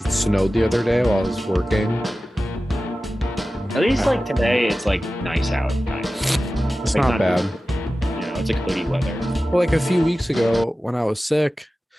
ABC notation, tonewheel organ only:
X:1
M:4/4
L:1/16
Q:1/4=90
K:Gdor
V:1 name="Tonewheel organ"
[B,DFA]2 z [B,DFA]3 z [B,DFA]4- [B,DFA] z4 | [B,DFA]2 z [B,DFA]3 z [B,DFA]4- [B,DFA] d A3 | [B,DEA]2 z [B,DEA]3 z [B,DEGA]4- [B,DEGA] z4 | [B,DEA]2 z [B,DEA]3 z [B,DEA]4- [B,DEA] z4 |]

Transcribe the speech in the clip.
It snowed the other day while I was working. At least like today, it's like nice out, kind of. It's Like, not not- bad. You know, it's like hoodie weather. Well, like a few weeks ago when I was sick